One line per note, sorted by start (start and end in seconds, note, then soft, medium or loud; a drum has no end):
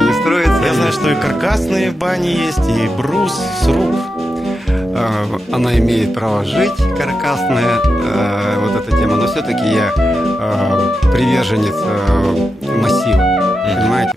0.00 0.22 D2 medium
0.07 0.31 B4 medium
0.07 0.33 B4 loud
0.19 0.30 F#3 medium
0.19 0.32 D4 medium
0.19 snare soft
0.32 0.45 B4 medium
0.32 0.46 B4 medium
0.44 0.61 E2 medium
0.44 0.57 G3 medium
0.44 0.59 G4 loud
0.44 0.60 G4 loud
0.44 kick loud
0.49 0.59 E4 medium
0.58 0.72 F#4 medium
0.58 0.71 F#4 medium
0.58 snare soft
0.70 0.96 C#2 medium
0.70 0.84 G3 medium
0.70 0.84 E4 medium
0.70 0.98 G4 medium
0.70 snare soft
0.88 snare soft
0.97 1.22 D2 medium
0.97 1.09 G3 medium
0.97 1.11 E4 medium
0.97 1.27 F#4 medium
0.97 1.26 F#4 medium
0.97 snare soft
1.13 snare soft
1.25 1.49 E2 medium
1.25 1.35 G3 medium
1.25 1.51 E4 medium
1.25 1.36 E4 medium
1.25 1.52 E4 medium
1.25 snare soft
1.38 snare soft
1.50 1.80 E2 loud
1.50 kick medium
1.66 snare soft
1.77 1.88 G3 medium
1.77 1.89 B3 medium
1.77 snare soft
2.04 2.33 C#2 medium
2.04 snare soft
2.30 2.41 G3 medium
2.30 2.43 B3 medium
2.30 snare soft
2.35 2.51 G4 medium
2.48 2.62 F#4 medium
2.48 snare soft
2.57 2.86 F#2 loud
2.57 2.77 E4 medium
2.57 kick medium
2.73 2.88 D4 medium
2.73 snare soft
2.83 2.94 F#3 medium
2.83 2.94 A#3 medium
2.83 3.13 C#4 medium
2.83 snare soft
3.08 3.38 C#2 medium
3.08 3.25 A#4 loud
3.12 snare soft
3.26 3.28 G4 loud
3.33 3.47 F#3 medium
3.33 3.47 A#3 medium
3.33 3.65 F#4 loud
3.33 3.37 G4 medium
3.39 snare soft
3.51 snare soft
3.61 3.90 E2 loud
3.61 3.79 E4 loud
3.61 kick loud
3.77 4.56 G4 medium
3.77 snare soft
3.89 4.00 G3 medium
3.89 4.00 B3 medium
3.89 snare soft
4.14 4.43 E2 medium
4.14 snare soft
4.42 4.54 G3 medium
4.42 4.53 B3 medium
4.42 snare soft
4.58 snare soft
4.66 4.96 F#2 loud
4.66 kick medium
4.95 5.05 F#3 medium
4.95 5.06 A#3 medium
4.95 snare soft
5.10 snare soft
5.20 5.45 F#2 medium
5.20 snare soft
5.37 snare soft
5.47 5.71 E2 medium
5.47 5.59 F#3 medium
5.47 5.57 A#3 medium
5.47 snare soft
5.63 snare soft
5.72 6.02 E2 loud
5.72 kick medium
5.90 snare soft
6.01 6.11 G3 medium
6.01 6.12 B3 medium
6.01 snare soft
6.26 6.56 C#2 medium
6.26 snare soft
6.53 6.64 G3 medium
6.53 6.65 B3 medium
6.53 6.65 E5 loud
6.53 snare soft
6.65 6.71 D5 medium
6.65 snare soft
6.79 7.08 F#2 loud
6.79 6.94 C#5 medium
6.79 kick medium
6.92 7.08 B4 medium
6.92 snare soft
7.06 7.17 F#3 medium
7.06 7.19 A#3 medium
7.06 7.36 A#4 medium
7.06 snare soft
7.33 7.62 F#2 medium
7.33 7.52 F#5 loud
7.33 snare soft
7.50 7.61 E5 loud
7.59 7.70 F#3 medium
7.59 7.71 A#3 medium
7.59 7.91 D5 loud
7.59 snare soft
7.72 snare soft
7.84 8.14 E2 medium
7.84 kick loud
7.89 8.02 C#5 loud
8.01 8.10 B4 medium
8.01 snare soft
8.08 8.22 G3 medium
8.08 8.19 C#5 medium
8.12 8.23 B3 medium
8.12 snare soft
8.17 8.24 B4 medium
8.23 8.31 C#5 medium
8.30 8.39 B4 medium
8.37 8.68 B1 medium
8.37 8.49 C#5 medium
8.37 snare soft
8.48 8.79 B4 medium
8.66 8.76 G3 medium
8.66 8.76 B3 medium
8.66 snare soft
8.80 snare soft
8.91 9.20 E2 loud
8.91 9.04 C#5 loud
8.91 kick medium
9.07 9.34 D5 medium
9.07 snare soft
9.17 9.28 G3 medium
9.17 9.28 B3 medium
9.17 snare soft
9.32 9.43 E5 medium
9.32 snare soft
9.42 9.73 B1 loud
9.42 9.44 F#5 medium
9.42 snare soft
9.51 9.61 F#5 medium
9.60 9.74 E5 medium
9.60 snare soft
9.70 9.81 G3 medium
9.70 9.82 B3 medium
9.70 9.89 C#5 loud
9.70 snare soft
9.86 9.98 D5 medium
9.86 snare soft
9.95 10.25 E2 medium
9.95 10.16 E5 loud
9.95 kick medium
10.12 10.39 D5 medium
10.12 snare soft
10.22 10.33 G3 medium
10.22 10.34 B3 medium
10.22 snare soft
10.40 10.55 D5 medium
10.49 10.78 B1 medium
10.49 snare soft
10.54 10.66 E5 loud
10.69 10.99 D5 loud
10.76 10.87 G3 medium
10.76 10.87 B3 medium
10.76 snare soft
10.92 snare soft
10.97 11.07 C#5 medium
11.03 11.32 F#2 loud
11.03 11.19 B4 loud
11.03 kick loud
11.18 11.45 A#4 medium
11.18 snare soft
11.30 11.40 F#3 medium
11.30 11.40 A#3 medium
11.30 snare soft
11.43 11.59 B4 medium
11.56 11.85 D#2 medium
11.56 11.73 C#5 medium
11.56 snare soft
11.71 11.85 D5 medium
11.81 11.92 F#3 medium
11.81 11.93 A#3 medium
11.81 11.99 C#5 medium
11.81 snare soft
11.95 12.24 B4 medium
11.95 snare soft
12.07 12.37 E2 loud
12.07 kick medium
12.22 snare soft
12.34 12.45 G3 medium
12.34 12.46 B3 medium
12.34 snare soft
12.61 12.91 C#2 loud
12.61 snare soft
12.67 12.81 C#5 medium
12.83 12.98 G3 medium
12.83 13.02 D5 loud
12.88 12.99 B3 medium
13.00 13.16 E5 loud
13.00 snare soft
13.13 13.43 F#2 loud
13.13 kick loud
13.18 13.39 F#5 loud
13.38 13.51 F#3 medium
13.38 13.57 D5 loud
13.38 snare soft
13.42 13.52 A#3 medium
13.55 13.74 E5 medium
13.66 13.96 F#2 medium
13.66 snare soft
13.73 13.89 F#5 loud
13.81 snare soft
13.88 14.07 G5 loud
13.88 snare soft
13.94 14.05 F#3 medium
13.94 14.06 A#3 medium
14.06 14.12 F#5 loud
14.06 snare soft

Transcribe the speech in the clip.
не строится. Я есть... знаю, что и э, каркасные бани есть, и брус, сруб. А, она имеет право жить, каркасная, э, вот эта тема, но все-таки я приверженец массива, угу. понимаете?